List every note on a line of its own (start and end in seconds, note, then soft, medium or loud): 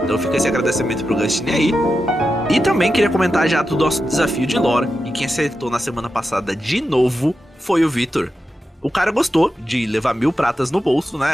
0.00 0.33 F2 medium
0.00 0.58 A4 medium
0.00 0.26 D#5 loud
0.25 0.58 C#5 medium
0.37 0.62 F#3 medium
0.37 0.62 A3 soft
0.37 0.62 C#4 soft
0.37 0.62 D#4 medium
0.37 0.62 F4 medium
0.62 1.31 A4 medium
0.62 1.30 C5 medium
0.75 1.06 C2 medium
1.10 1.34 F#3 medium
1.10 1.35 A3 soft
1.10 1.35 C#4 soft
1.10 1.35 D#4 soft
1.10 1.35 F4 medium
1.47 1.78 D#2 medium
1.47 1.78 D#3 medium
1.72 2.05 A#4 loud
1.83 2.07 F#3 medium
1.83 2.07 G#3 soft
1.83 2.07 C#4 soft
1.83 2.07 D#4 soft
1.83 2.08 F4 medium
2.08 2.20 F#5 medium
2.20 2.52 A#1 medium
2.20 2.52 A#2 medium
2.20 2.91 C#5 medium
2.20 2.42 G#5 medium
2.45 2.82 D#5 medium
2.56 2.81 F#3 medium
2.56 2.81 G#3 soft
2.56 2.82 C#4 soft
2.56 2.82 D#4 soft
2.56 2.82 F4 medium
2.82 4.37 A4 medium
2.82 4.36 F5 medium
2.93 3.27 F2 medium
3.32 3.59 F#3 soft
3.32 3.59 A3 soft
3.32 3.59 C#4 soft
3.32 3.59 D#4 soft
3.32 3.59 F4 medium
3.72 4.07 C2 medium
3.72 4.07 C3 medium
4.12 4.40 F#3 soft
4.12 4.41 A3 soft
4.12 4.41 C#4 soft
4.12 4.41 D#4 soft
4.12 4.41 F4 medium
4.49 7.52 A#2 medium
4.53 7.56 G#3 medium
4.53 7.59 C4 medium
4.53 7.55 F5 medium
4.61 7.64 C#4 medium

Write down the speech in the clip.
Então fica esse agradecimento pro Gustini aí. E também queria comentar já do nosso desafio de lore. E quem acertou na semana passada de novo foi o Vitor. O cara gostou de levar mil pratas no bolso, né?